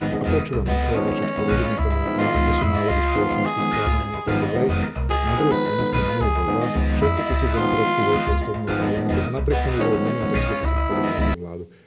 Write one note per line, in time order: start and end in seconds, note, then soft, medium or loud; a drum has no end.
0.00 0.11 B4 medium
0.00 0.11 D#5 medium
0.11 0.40 D#3 medium
0.11 0.40 F3 medium
0.11 0.40 G#3 medium
0.11 0.40 B3 loud
0.11 0.64 G#4 medium
0.11 muted overdriven electric guitar stroke soft
0.11 muted picked electric bass stroke soft
0.24 0.37 F1 medium
0.24 0.37 F4 medium
0.24 0.38 B4 medium
0.24 0.38 D#5 medium
0.38 muted overdriven electric guitar stroke soft
0.53 0.64 C2 medium
0.53 0.60 G#3 soft
0.53 0.61 B3 soft
0.53 muted overdriven electric guitar stroke soft
0.66 0.88 C#2 loud
0.66 0.96 B3 medium
0.66 0.92 F4 medium
0.66 0.93 B4 loud
0.66 0.93 D#5 loud
0.94 1.22 D#3 loud
0.94 1.22 F3 medium
0.94 1.23 G#3 loud
0.94 1.23 B3 loud
0.94 1.80 C#4 loud
1.08 muted overdriven electric guitar stroke soft
1.08 muted picked electric bass stroke medium
1.22 muted overdriven electric guitar stroke soft
1.36 1.55 D#3 medium
1.36 1.55 F3 medium
1.36 1.55 G#3 medium
1.36 1.55 B3 medium
1.36 muted overdriven electric guitar stroke soft
1.36 muted picked electric bass stroke medium
1.48 1.61 B1 medium
1.48 1.69 F4 medium
1.48 1.63 B4 medium
1.48 1.62 D#5 medium
1.63 1.71 G#3 soft
1.63 1.71 B3 soft
1.63 muted overdriven electric guitar stroke medium
1.77 1.99 C#2 loud
1.77 1.84 G#3 soft
1.77 1.85 B3 soft
1.77 2.21 E4 loud
1.77 muted overdriven electric guitar stroke soft
1.91 muted overdriven electric guitar stroke soft
2.05 2.24 D#3 loud
2.05 2.24 F3 medium
2.05 2.24 G#3 medium
2.05 2.24 B3 loud
2.19 2.63 F4 loud
2.19 2.32 F4 medium
2.19 2.33 B4 medium
2.19 2.33 D#5 medium
2.33 2.55 C#2 loud
2.33 2.61 D#3 medium
2.33 2.61 F3 medium
2.33 2.61 G#3 medium
2.33 2.61 B3 medium
2.33 2.53 F4 medium
2.33 2.53 B4 medium
2.33 2.54 D#5 loud
2.61 2.72 F2 medium
2.61 2.91 E4 loud
2.61 muted overdriven electric guitar stroke soft
2.74 2.81 G#3 soft
2.74 2.82 B3 soft
2.74 2.87 F4 medium
2.74 2.88 B4 medium
2.74 2.88 D#5 medium
2.88 3.10 C#2 loud
2.88 3.14 F4 medium
2.88 3.47 F4 medium
2.88 3.14 B4 medium
2.88 3.15 D#5 medium
3.16 3.44 D#3 loud
3.16 3.44 F3 loud
3.16 3.44 G#3 medium
3.16 3.44 B3 loud
3.30 muted overdriven electric guitar stroke soft
3.30 muted picked electric bass stroke medium
3.44 4.28 G#4 loud
3.44 muted overdriven electric guitar stroke soft
3.58 3.76 D#3 medium
3.58 3.76 F3 medium
3.58 3.76 G#3 medium
3.58 3.77 B3 medium
3.58 muted overdriven electric guitar stroke soft
3.71 3.91 F4 medium
3.71 3.85 B4 medium
3.71 3.84 D#5 medium
3.71 muted picked electric bass stroke soft
3.85 3.96 C#2 medium
3.85 3.92 G#3 soft
3.85 3.93 B3 soft
3.85 muted overdriven electric guitar stroke soft
4.00 4.06 G#3 soft
4.00 4.07 C#4 soft
4.00 muted overdriven electric guitar stroke soft
4.14 muted picked electric bass stroke soft
4.14 muted overdriven electric guitar stroke soft
4.27 4.48 G#1 medium
4.27 4.45 D#3 loud
4.27 4.45 F3 loud
4.27 4.45 G#3 loud
4.27 4.46 B3 loud
4.27 4.42 F4 medium
4.27 4.41 B4 medium
4.27 4.41 F5 medium
4.41 4.54 F4 soft
4.41 4.55 B4 soft
4.41 4.55 D#5 medium
4.54 4.82 D#3 medium
4.54 4.82 F3 medium
4.54 4.82 G#3 medium
4.54 4.82 B3 loud
4.54 4.80 C#5 medium
4.54 muted picked electric bass stroke soft
4.54 muted overdriven electric guitar stroke soft
4.69 4.79 F1 medium
4.69 4.81 F4 medium
4.69 4.82 B4 medium
4.69 4.82 D#5 medium
4.83 5.08 A#4 medium
4.83 muted overdriven electric guitar stroke soft
4.96 5.07 C2 medium
4.96 5.03 G#3 soft
4.96 5.03 B3 soft
4.96 muted overdriven electric guitar stroke medium
5.09 5.31 C#2 loud
5.09 5.35 F4 medium
5.09 5.53 G#4 loud
5.09 5.35 B4 medium
5.09 5.36 D#5 medium
5.37 5.65 D#3 loud
5.37 5.65 F3 loud
5.37 5.65 G#3 loud
5.37 5.65 B3 loud
5.51 5.93 B4 loud
5.51 muted overdriven electric guitar stroke soft
5.51 muted picked electric bass stroke medium
5.64 muted overdriven electric guitar stroke medium
5.79 5.97 D#3 medium
5.79 5.97 F3 medium
5.79 5.97 G#3 medium
5.79 5.98 B3 medium
5.79 muted overdriven electric guitar stroke soft
5.79 muted picked electric bass stroke soft
5.93 6.03 B1 medium
5.93 6.13 F4 medium
5.93 6.07 B4 medium
5.93 6.23 B4 loud
5.93 6.06 D#5 medium
6.06 6.13 G#3 soft
6.06 6.14 B3 soft
6.06 muted overdriven electric guitar stroke soft
6.20 6.41 C#2 medium
6.20 6.27 G#3 soft
6.20 6.27 B3 soft
6.20 6.76 G#4 medium
6.20 muted overdriven electric guitar stroke soft
6.35 muted overdriven electric guitar stroke soft
6.47 6.66 D#3 loud
6.47 6.66 F3 medium
6.47 6.66 G#3 medium
6.47 6.67 B3 loud
6.61 6.74 F4 medium
6.61 6.75 B4 medium
6.61 6.75 D#5 medium
6.74 6.96 C#2 medium
6.74 7.02 D#3 medium
6.74 7.03 F3 medium
6.74 7.03 G#3 medium
6.74 7.03 B3 medium
6.74 6.95 F4 loud
6.74 6.96 B4 loud
6.74 6.96 D#5 loud
7.02 7.13 F2 loud
7.02 7.59 E4 loud
7.02 muted overdriven electric guitar stroke soft
7.16 7.23 G#3 soft
7.16 7.24 B3 soft
7.16 7.29 F4 medium
7.16 7.29 B4 medium
7.16 7.30 D#5 medium
7.30 7.51 C#2 loud
7.30 7.56 F4 medium
7.30 7.56 B4 medium
7.30 7.57 D#5 medium
7.57 7.85 D#3 loud
7.57 7.85 F3 loud
7.57 7.86 G#3 medium
7.57 7.86 B3 loud
7.57 8.69 F4 loud
7.71 muted overdriven electric guitar stroke soft
7.71 muted picked electric bass stroke soft
7.85 muted overdriven electric guitar stroke soft
7.99 8.18 D#3 medium
7.99 8.18 F3 medium
7.99 8.18 G#3 medium
7.99 8.18 B3 medium
7.99 muted overdriven electric guitar stroke medium
8.12 8.33 F4 medium
8.12 8.26 B4 medium
8.12 8.26 D#5 medium
8.12 muted picked electric bass stroke soft
8.27 8.38 C#2 medium
8.27 8.34 G#3 soft
8.27 8.35 B3 soft
8.27 muted overdriven electric guitar stroke soft
8.40 8.48 G#3 soft
8.40 8.49 B3 soft
8.40 muted overdriven electric guitar stroke soft
8.54 muted overdriven electric guitar stroke soft
8.54 muted picked electric bass stroke soft
8.67 8.89 G#1 medium
8.67 8.87 D#3 loud
8.67 8.87 F3 loud
8.67 8.87 G#3 loud
8.67 8.88 B3 loud
8.67 8.81 F4 medium
8.67 8.81 B4 medium
8.67 8.80 F5 medium
8.81 8.95 F4 soft
8.81 8.96 B4 medium
8.81 8.96 D#5 medium
8.96 9.24 D#3 medium
8.96 9.24 F3 medium
8.96 9.24 G#3 medium
8.96 9.24 B3 loud
8.96 muted picked electric bass stroke soft
8.96 muted overdriven electric guitar stroke soft
9.09 9.21 F1 medium
9.09 9.22 F4 medium
9.09 9.23 B4 medium
9.09 9.23 D#5 medium
9.24 muted overdriven electric guitar stroke soft
9.37 9.52 C2 loud
9.37 9.44 G#3 soft
9.37 9.45 B3 soft
9.37 muted overdriven electric guitar stroke medium
9.50 9.73 C#2 loud
9.50 9.65 B3 medium
9.50 9.76 F4 medium
9.50 9.77 B4 loud
9.50 9.77 D#5 medium
9.79 10.07 D#3 loud
9.79 10.07 F3 loud
9.79 10.07 G#3 loud
9.79 10.07 B3 loud
9.79 10.67 C#4 loud
9.92 muted overdriven electric guitar stroke medium
9.92 muted picked electric bass stroke soft
10.06 muted overdriven electric guitar stroke soft
10.20 10.38 D#3 medium
10.20 10.39 F3 medium
10.20 10.39 G#3 medium
10.20 10.39 B3 medium
10.20 muted overdriven electric guitar stroke soft
10.20 muted picked electric bass stroke medium
10.34 10.45 B1 medium
10.34 10.54 F4 medium
10.34 10.47 B4 medium
10.34 10.47 D#5 medium
10.48 10.55 G#3 soft
10.48 10.55 B3 soft
10.48 muted overdriven electric guitar stroke soft
10.62 10.83 C#2 medium
10.62 10.69 G#3 soft
10.62 10.69 B3 soft
10.62 11.19 E4 loud
10.62 muted overdriven electric guitar stroke soft
10.77 muted overdriven electric guitar stroke soft
10.90 11.08 D#3 loud
10.90 11.08 F3 loud
10.90 11.08 G#3 medium
10.90 11.09 B3 loud
11.04 11.16 F4 medium
11.04 11.17 B4 medium
11.04 11.17 D#5 medium
11.17 11.34 C#2 medium
11.17 11.34 D#3 medium
11.17 11.34 F3 medium
11.17 11.34 G#3 medium
11.17 11.34 B3 medium
11.17 11.34 E4 loud
11.17 11.34 F4 medium
11.17 11.34 B4 medium
11.17 11.34 D#5 loud